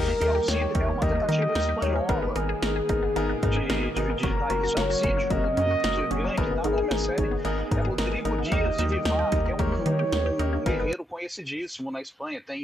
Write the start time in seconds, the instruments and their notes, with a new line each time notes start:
Already playing: analog synth bass D#2, analog synth pad D#3 G3 A#3 G4, soft synth lead A#4
0.08 synth arpeggio sound A#3
0.21 analog synth bass D#2, grand piano A#3 D#4 G4 A#4, synth arpeggio sound D#4, closed hi-hat
0.35 synth arpeggio sound G4
0.48 analog synth bass D#2, grand piano A#3 D#4 G4 C#5, soft synth lead C#5, synth arpeggio sound G5, snare, closed hi-hat
0.62 synth arpeggio sound G4
0.75 analog synth bass D#2, grand piano A#3 D#4 G4 A#4, synth arpeggio sound D#4, kick, closed hi-hat
0.88 synth arpeggio sound A#3
1.02 analog synth bass D#2, synth arpeggio sound G3, grand piano A#3 D#4 G4 A#4, soft synth lead D#5, kick, closed hi-hat
1.15 synth arpeggio sound A#3
1.29 analog synth bass D#3, grand piano A#3 D#4 G4 A#4, synth arpeggio sound D#4, soft synth lead D#5, closed hi-hat
1.42 synth arpeggio sound G4
1.55 analog synth bass D#2, grand piano A#3 D#4 G4 A#4, synth arpeggio sound G5, snare, closed hi-hat
1.69 synth arpeggio sound G4
1.82 analog synth bass D#2, grand piano A#3 D#4 G4 A#4, synth arpeggio sound D#4, soft synth lead C#5, closed hi-hat
1.96 synth arpeggio sound A#3
2.09 analog synth bass G#1, analog synth pad D#3 B3 G#4, synth arpeggio sound A#3, grand piano B3 D#4 G#4 A#4, soft synth lead B4, kick, closed hi-hat
2.22 synth arpeggio sound B3
2.36 analog synth bass G#1, grand piano B3 D#4 G#4 A#4, synth arpeggio sound D#4, soft synth lead G#4, closed hi-hat
2.49 synth arpeggio sound G#4
2.63 analog synth bass G#1, grand piano B3 D#4 G#4 A#4, synth arpeggio sound A#4, snare, closed hi-hat
2.76 synth arpeggio sound G#4
2.89 analog synth bass G#1, grand piano B3 D#4 G#4 A#4, synth arpeggio sound D#4, kick, closed hi-hat
3.03 synth arpeggio sound B3
3.16 analog synth bass G#1, synth arpeggio sound A#3, grand piano B3 D#4 G#4 A#4, closed hi-hat
3.29 synth arpeggio sound B3
3.43 analog synth bass G#2, grand piano B3 D#4 G#4 A#4, synth arpeggio sound D#4, kick, closed hi-hat
3.56 synth arpeggio sound G#4
3.70 analog synth bass G#1, grand piano B3 D#4 G#4 A#4, synth arpeggio sound A#4, snare, closed hi-hat
3.83 synth arpeggio sound G#4
3.96 analog synth bass G#1, grand piano B3 D#4 G#4 A#4, synth arpeggio sound D#4, closed hi-hat
4.10 synth arpeggio sound B3
4.23 analog synth bass F#1, analog synth pad C#3 F#3 F#4, synth arpeggio sound F#3, grand piano A#3 C#4 F#4 A#4, soft synth lead A#4, kick, closed hi-hat
4.37 synth arpeggio sound A#3
4.50 analog synth bass F#1, grand piano A#3 C#4 F#4 A#4, synth arpeggio sound C#4, closed hi-hat
4.63 synth arpeggio sound F#4
4.77 analog synth bass F#1, grand piano A#3 C#4 F#4 A#4, soft synth lead C#5, synth arpeggio sound F#5, snare, closed hi-hat
4.90 synth arpeggio sound F#4
5.03 analog synth bass F#1, grand piano A#3 C#4 F#4 A#4, synth arpeggio sound C#4, kick, closed hi-hat
5.17 synth arpeggio sound A#3
5.30 analog synth bass F#1, synth arpeggio sound F#3, grand piano A#3 C#4 F#4 A#4, soft synth lead D#5, kick, closed hi-hat
5.44 synth arpeggio sound A#3
5.57 analog synth bass F#2, grand piano A#3 C#4 F#4 A#4, synth arpeggio sound C#4, soft synth lead D#5, closed hi-hat
5.71 synth arpeggio sound F#4
5.84 analog synth bass F#1, grand piano A#3 C#4 F#4 A#4, synth arpeggio sound F#5, snare, closed hi-hat
5.97 synth arpeggio sound F#4
6.11 analog synth bass F#1, grand piano A#3 C#4 F#4 G#4, synth arpeggio sound C#4, soft synth lead C#5, closed hi-hat
6.24 synth arpeggio sound A#3
6.37 analog synth bass G#1, analog synth pad D#3 B3 G#4, synth arpeggio sound A#3, grand piano B3 D#4 G#4 A#4, soft synth lead B4, kick, closed hi-hat
6.51 synth arpeggio sound B3
6.64 analog synth bass G#1, grand piano B3 D#4 G#4 A#4, synth arpeggio sound D#4, soft synth lead G#4, closed hi-hat
6.78 synth arpeggio sound G#4
6.91 analog synth bass G#1, grand piano B3 D#4 G#4 A#4, synth arpeggio sound A#4, snare, closed hi-hat
7.04 synth arpeggio sound G#4
7.18 analog synth bass G#1, grand piano B3 D#4 G#4 C#5, synth arpeggio sound D#4, kick, closed hi-hat
7.31 synth arpeggio sound B3
7.45 analog synth bass G#1, synth arpeggio sound A#3, grand piano B3 D#4 G#4 A#4, closed hi-hat
7.58 synth arpeggio sound B3
7.71 analog synth bass G#2, grand piano B3 D#4 G#4 A#4, synth arpeggio sound D#4, kick, closed hi-hat
7.85 synth arpeggio sound G#4
7.98 analog synth bass G#1, grand piano B3 D#4 G#4 A#4, synth arpeggio sound A#4, snare, closed hi-hat
8.12 synth arpeggio sound G#4
8.25 analog synth bass G#1, grand piano B3 D#4 G#4 A#4, synth arpeggio sound D#4, closed hi-hat
8.38 synth arpeggio sound B3
8.45 soft synth lead E5
8.52 analog synth bass D#2, analog synth pad G3 G4, synth arpeggio sound G3, grand piano A#3 D#4 G4 A#4, soft synth lead D#5, kick, closed hi-hat
8.65 synth arpeggio sound A#3
8.79 analog synth bass D#2, grand piano A#3 D#4 G4 A#4, synth arpeggio sound D#4, closed hi-hat
8.92 synth arpeggio sound G4
9.05 analog synth bass D#2, grand piano A#3 D#4 G4 A#4, soft synth lead D#5, synth arpeggio sound G5, snare, closed hi-hat
9.19 synth arpeggio sound G4
9.32 analog synth bass D#2, grand piano A#3 D#4 G4 A#4, synth arpeggio sound D#4, kick, closed hi-hat
9.46 synth arpeggio sound A#3
9.59 analog synth bass D#2, synth arpeggio sound G3, grand piano A#3 D#4 G4 A#4, soft synth lead C#5, kick, closed hi-hat
9.72 synth arpeggio sound A#3
9.86 analog synth bass D#3, grand piano A#3 D#4 G4 A#4, synth arpeggio sound D#4, closed hi-hat
9.99 synth arpeggio sound G4
10.12 analog synth bass D#2, grand piano A#3 D#4 G4 C#5, synth arpeggio sound G5, snare, closed hi-hat
10.26 synth arpeggio sound G4
10.39 analog synth bass D#2, grand piano A#3 D#4 G4 A#4, synth arpeggio sound D#4, closed hi-hat
10.53 synth arpeggio sound A#3
10.66 analog synth bass G#1, synth arpeggio sound A#3, grand piano B3 D#4 G#4 A#4, analog synth pad B3 G#4, soft synth lead B4, kick, closed hi-hat
10.80 synth arpeggio sound B3